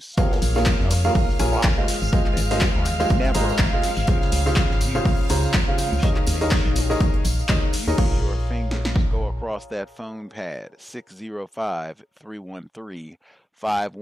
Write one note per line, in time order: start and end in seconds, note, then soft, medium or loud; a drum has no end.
0.17 0.53 A#3 medium
0.17 0.53 F4 medium
0.17 0.53 G#4 medium
0.17 0.53 A#4 medium
0.17 0.53 C#5 medium
0.17 7.99 F5 medium
0.17 0.53 F5 medium
0.17 7.99 F6 medium
0.17 kick loud
0.17 closed hi-hat medium
0.17 tambourine soft
0.32 snare medium
0.42 0.74 A#1 loud
0.42 snare soft
0.42 closed hi-hat medium
0.42 open hi-hat loud
0.42 tambourine medium
0.55 1.01 A#3 medium
0.55 1.01 F4 medium
0.55 1.01 G#4 medium
0.55 1.01 A#4 medium
0.55 1.01 C#5 medium
0.55 1.01 F5 medium
0.55 snare soft
0.55 tambourine soft
0.66 kick loud
0.66 snare loud
0.66 clap loud
0.66 closed hi-hat medium
0.66 tambourine soft
0.80 1.10 F2 medium
0.80 snare soft
0.91 closed hi-hat medium
0.91 open hi-hat loud
0.91 tambourine loud
1.04 1.37 A#3 medium
1.04 1.37 F4 medium
1.04 1.37 G#4 medium
1.04 1.37 A#4 medium
1.04 1.37 C#5 medium
1.04 1.37 F5 loud
1.04 tambourine soft
1.15 1.25 A#1 medium
1.15 kick loud
1.15 open hi-hat medium
1.15 tambourine soft
1.39 1.58 A#1 loud
1.39 1.74 A#3 medium
1.39 1.74 F4 medium
1.39 1.74 G#4 medium
1.39 1.74 A#4 medium
1.39 1.74 C#5 medium
1.39 1.74 G#5 loud
1.39 closed hi-hat medium
1.39 open hi-hat loud
1.39 tambourine medium
1.53 tambourine soft
1.63 1.74 A#1 loud
1.63 kick loud
1.63 snare loud
1.63 clap loud
1.63 closed hi-hat medium
1.63 tambourine soft
1.78 2.10 G#3 medium
1.78 2.10 F4 medium
1.78 2.10 G#4 medium
1.78 2.10 C5 medium
1.78 2.10 D#5 medium
1.78 2.10 F5 medium
1.88 snare medium
1.88 closed hi-hat medium
1.88 open hi-hat loud
1.88 tambourine medium
2.02 2.10 G#1 medium
2.02 tambourine medium
2.13 2.48 G#3 medium
2.13 2.48 F4 medium
2.13 2.48 G#4 medium
2.13 2.48 C5 medium
2.13 2.48 D#5 medium
2.13 2.48 F5 medium
2.13 kick loud
2.13 closed hi-hat medium
2.13 tambourine soft
2.26 clap soft
2.37 2.69 G#1 loud
2.37 closed hi-hat medium
2.37 open hi-hat loud
2.37 tambourine medium
2.51 2.96 G#3 medium
2.51 2.96 F4 medium
2.51 2.96 G#4 medium
2.51 2.96 C5 medium
2.51 2.96 D#5 medium
2.51 2.96 F5 loud
2.51 open hi-hat medium
2.51 tambourine soft
2.61 kick loud
2.61 snare loud
2.61 clap loud
2.61 closed hi-hat medium
2.61 tambourine soft
2.75 3.05 D#2 medium
2.85 closed hi-hat medium
2.85 open hi-hat loud
2.85 tambourine medium
2.99 3.32 G#3 loud
2.99 3.32 F4 medium
2.99 3.32 G#4 medium
2.99 3.32 C5 medium
2.99 3.32 D#5 medium
2.99 3.32 F5 loud
2.99 snare soft
2.99 tambourine medium
3.10 3.20 G#1 medium
3.10 kick loud
3.10 closed hi-hat medium
3.10 tambourine soft
3.25 closed hi-hat soft
3.34 3.53 G#1 loud
3.34 3.70 G#3 loud
3.34 3.70 F4 medium
3.34 3.70 G#4 medium
3.34 3.70 C5 medium
3.34 3.70 D#5 medium
3.34 3.70 A#5 loud
3.34 closed hi-hat medium
3.34 open hi-hat loud
3.34 tambourine medium
3.49 tambourine soft
3.58 3.69 G#1 loud
3.58 kick loud
3.58 snare loud
3.58 clap loud
3.58 closed hi-hat medium
3.58 tambourine soft
3.73 4.05 G#3 medium
3.73 4.05 F4 medium
3.73 4.05 G#4 medium
3.73 4.05 C5 medium
3.73 4.05 D#5 medium
3.73 4.05 F5 medium
3.83 snare soft
3.83 closed hi-hat medium
3.83 open hi-hat loud
3.83 tambourine medium
3.97 4.05 G#1 medium
3.97 tambourine medium
4.07 4.43 C#3 medium
4.07 4.43 F4 medium
4.07 4.43 G#4 medium
4.07 4.43 C5 medium
4.07 4.43 C#5 medium
4.07 4.43 F5 medium
4.07 kick loud
4.07 closed hi-hat medium
4.07 tambourine soft
4.22 snare medium
4.32 4.64 C#2 loud
4.32 snare soft
4.32 closed hi-hat medium
4.32 open hi-hat loud
4.32 tambourine loud
4.46 4.92 C#3 medium
4.46 4.92 F4 medium
4.46 4.92 G#4 medium
4.46 4.92 C5 medium
4.46 4.92 C#5 medium
4.46 4.92 F5 loud
4.46 snare soft
4.46 tambourine medium
4.56 kick loud
4.56 snare loud
4.56 clap loud
4.56 closed hi-hat medium
4.56 tambourine soft
4.70 5.00 G#1 medium
4.70 snare soft
4.81 closed hi-hat medium
4.81 open hi-hat loud
4.81 tambourine loud
4.95 5.27 C#3 loud
4.95 5.27 F4 medium
4.95 5.27 G#4 medium
4.95 5.27 C5 medium
4.95 5.27 C#5 medium
4.95 5.27 F5 loud
4.95 tambourine medium
5.05 5.15 C#2 medium
5.05 kick loud
5.05 open hi-hat medium
5.05 tambourine soft
5.29 5.48 C#2 loud
5.29 5.65 C#3 loud
5.29 5.65 F4 medium
5.29 5.65 G#4 medium
5.29 5.65 C5 medium
5.29 5.65 C#5 medium
5.29 5.65 A#5 loud
5.29 closed hi-hat medium
5.29 open hi-hat loud
5.29 tambourine medium
5.43 tambourine medium
5.54 5.64 C#2 loud
5.54 kick loud
5.54 snare loud
5.54 clap loud
5.54 closed hi-hat medium
5.54 tambourine soft
5.68 6.00 C#3 medium
5.68 6.00 F4 medium
5.68 6.00 G#4 medium
5.68 6.00 C5 medium
5.68 6.00 C#5 medium
5.68 6.00 F5 medium
5.78 closed hi-hat medium
5.78 open hi-hat loud
5.78 tambourine medium
5.92 6.00 C#2 medium
5.92 tambourine soft
6.02 6.38 D#3 medium
6.02 6.38 D#4 medium
6.02 6.38 G#4 medium
6.02 6.38 A#4 medium
6.02 6.38 C#5 medium
6.02 6.38 D#5 medium
6.02 kick loud
6.02 closed hi-hat medium
6.02 tambourine soft
6.16 clap soft
6.27 6.59 D#2 loud
6.27 closed hi-hat medium
6.27 open hi-hat loud
6.27 tambourine loud
6.41 6.87 D#3 loud
6.41 6.87 D#4 medium
6.41 6.87 G#4 medium
6.41 6.87 A#4 medium
6.41 6.87 C#5 medium
6.41 6.87 D#5 loud
6.41 open hi-hat medium
6.41 tambourine soft
6.51 kick loud
6.51 snare loud
6.51 clap loud
6.51 closed hi-hat medium
6.51 tambourine soft
6.66 6.95 A#1 medium
6.76 closed hi-hat medium
6.76 open hi-hat loud
6.76 tambourine medium
6.90 7.22 D#3 loud
6.90 7.22 D#4 medium
6.90 7.22 G#4 medium
6.90 7.22 A#4 medium
6.90 7.22 C#5 medium
6.90 7.22 D#5 loud
6.90 snare soft
6.90 tambourine medium
7.00 7.10 D#2 medium
7.00 kick loud
7.00 closed hi-hat medium
7.00 tambourine soft
7.14 closed hi-hat soft
7.25 7.43 A#1 loud
7.25 closed hi-hat medium
7.25 open hi-hat loud
7.25 tambourine loud
7.39 tambourine medium
7.49 7.59 D#2 medium
7.49 7.70 D#3 medium
7.49 7.70 D#4 medium
7.49 7.70 G#4 medium
7.49 7.70 A#4 medium
7.49 7.70 C#5 medium
7.49 7.70 D#5 medium
7.49 kick loud
7.49 snare loud
7.49 clap loud
7.49 closed hi-hat medium
7.49 tambourine soft
7.73 open hi-hat medium
7.73 open hi-hat loud
7.73 tambourine medium
7.88 7.95 D#2 loud
7.88 7.96 D#4 medium
7.88 7.96 G#4 medium
7.88 7.96 A#4 medium
7.88 7.96 C#5 medium
7.88 7.96 D#5 medium
7.88 tambourine medium
7.98 9.40 A#1 loud
7.98 11.55 F4 medium
7.98 11.55 G#4 medium
7.98 11.55 A#4 medium
7.98 11.55 C#5 medium
7.98 11.55 F5 medium
7.98 kick loud
7.98 crash medium
8.71 snare medium
8.85 snare medium
8.96 kick medium